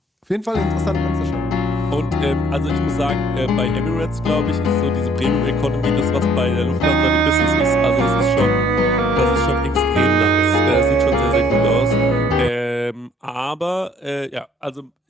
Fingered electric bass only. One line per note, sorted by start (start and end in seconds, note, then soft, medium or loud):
0.55 1.29 D#2 medium
1.33 2.07 A#1 medium
2.11 2.85 D#2 medium
2.89 3.64 A#1 medium
3.68 4.42 A#1 medium
4.46 5.20 F2 medium
5.24 5.98 A#1 medium
6.03 6.77 F2 medium
6.81 7.55 D#2 medium
7.60 8.34 A#1 medium
8.38 9.12 G#1 medium
9.17 9.90 C#2 medium
9.94 10.69 F#2 medium
10.73 11.47 C#2 medium
11.51 12.25 A#1 medium
12.29 12.48 D#2 medium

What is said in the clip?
Auf jeden Fall interessant anzuschauen. Und ähm, also ich muss sagen, äh, bei Emirates, glaube ich, ist so diese Premium Economy das, was bei der Lufthansa die Business ist. Also das ist schon, das ist schon extrem nice. Äh, sieht schon sehr, sehr gut aus. Ähm, aber äh, ja, also